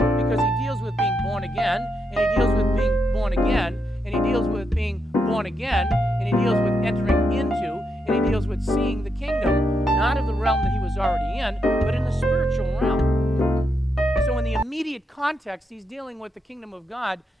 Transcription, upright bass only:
0, 0, Header, 1, 2, 480
1, 0, Start_track
1, 0, Time_signature, 4, 2, 24, 8
1, 0, Key_signature, -2, "major"
1, 0, Tempo, 589971
1, 11900, End_track
2, 0, Start_track
2, 0, Title_t, "Upright bass"
2, 0, Program_c, 0, 32
2, 0, Note_on_c, 0, 34, 78
2, 928, Note_off_c, 0, 34, 0
2, 966, Note_on_c, 0, 29, 74
2, 1893, Note_off_c, 0, 29, 0
2, 1923, Note_on_c, 0, 29, 79
2, 2853, Note_off_c, 0, 29, 0
2, 2880, Note_on_c, 0, 34, 80
2, 3812, Note_off_c, 0, 34, 0
2, 3839, Note_on_c, 0, 39, 78
2, 4623, Note_off_c, 0, 39, 0
2, 4647, Note_on_c, 0, 38, 63
2, 4791, Note_off_c, 0, 38, 0
2, 4805, Note_on_c, 0, 34, 85
2, 5735, Note_off_c, 0, 34, 0
2, 5766, Note_on_c, 0, 38, 77
2, 6696, Note_off_c, 0, 38, 0
2, 6727, Note_on_c, 0, 31, 83
2, 7655, Note_off_c, 0, 31, 0
2, 7694, Note_on_c, 0, 36, 80
2, 8619, Note_off_c, 0, 36, 0
2, 8648, Note_on_c, 0, 31, 81
2, 9575, Note_off_c, 0, 31, 0
2, 9610, Note_on_c, 0, 29, 83
2, 10534, Note_off_c, 0, 29, 0
2, 10569, Note_on_c, 0, 36, 88
2, 11492, Note_off_c, 0, 36, 0
2, 11530, Note_on_c, 0, 34, 85
2, 11900, Note_off_c, 0, 34, 0
2, 11900, End_track
0, 0, End_of_file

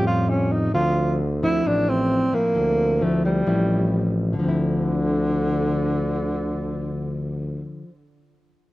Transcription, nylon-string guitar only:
0, 0, Header, 1, 2, 480
1, 0, Start_track
1, 0, Key_signature, -1, "minor"
1, 0, Tempo, 454545
1, 782, Time_signature, 4, 2, 24, 8
1, 9215, End_track
2, 0, Start_track
2, 0, Title_t, "Nylon-string guitar"
2, 0, Program_c, 0, 24
2, 0, Note_on_c, 0, 45, 61
2, 0, Note_on_c, 0, 55, 57
2, 0, Note_on_c, 0, 61, 62
2, 0, Note_on_c, 0, 65, 64
2, 746, Note_off_c, 0, 55, 0
2, 749, Note_off_c, 0, 61, 0
2, 750, Note_off_c, 0, 65, 0
2, 761, Note_off_c, 0, 45, 0
2, 787, Note_on_c, 0, 50, 53
2, 790, Note_on_c, 0, 53, 47
2, 793, Note_on_c, 0, 60, 46
2, 1264, Note_off_c, 0, 53, 0
2, 1265, Note_off_c, 0, 60, 0
2, 1508, Note_on_c, 0, 53, 64
2, 1514, Note_on_c, 0, 60, 65
2, 1516, Note_on_c, 0, 64, 68
2, 1722, Note_off_c, 0, 50, 0
2, 1736, Note_on_c, 0, 45, 58
2, 2428, Note_off_c, 0, 53, 0
2, 2430, Note_off_c, 0, 60, 0
2, 2430, Note_off_c, 0, 64, 0
2, 2453, Note_on_c, 0, 53, 58
2, 2460, Note_on_c, 0, 60, 57
2, 2464, Note_on_c, 0, 64, 59
2, 2676, Note_off_c, 0, 45, 0
2, 2693, Note_on_c, 0, 50, 49
2, 3141, Note_off_c, 0, 53, 0
2, 3142, Note_off_c, 0, 60, 0
2, 3146, Note_off_c, 0, 64, 0
2, 3180, Note_on_c, 0, 53, 61
2, 3186, Note_on_c, 0, 60, 53
2, 3191, Note_on_c, 0, 64, 57
2, 3624, Note_off_c, 0, 53, 0
2, 3627, Note_off_c, 0, 60, 0
2, 3628, Note_off_c, 0, 64, 0
2, 3635, Note_off_c, 0, 50, 0
2, 3659, Note_on_c, 0, 45, 56
2, 3664, Note_on_c, 0, 53, 62
2, 3666, Note_on_c, 0, 60, 60
2, 3670, Note_on_c, 0, 64, 59
2, 4574, Note_on_c, 0, 50, 59
2, 4585, Note_off_c, 0, 53, 0
2, 4587, Note_off_c, 0, 60, 0
2, 4589, Note_off_c, 0, 64, 0
2, 4598, Note_off_c, 0, 45, 0
2, 4638, Note_on_c, 0, 53, 60
2, 4686, Note_on_c, 0, 60, 61
2, 4735, Note_on_c, 0, 64, 61
2, 8270, Note_off_c, 0, 50, 0
2, 8334, Note_off_c, 0, 53, 0
2, 8382, Note_off_c, 0, 60, 0
2, 8431, Note_off_c, 0, 64, 0
2, 9215, End_track
0, 0, End_of_file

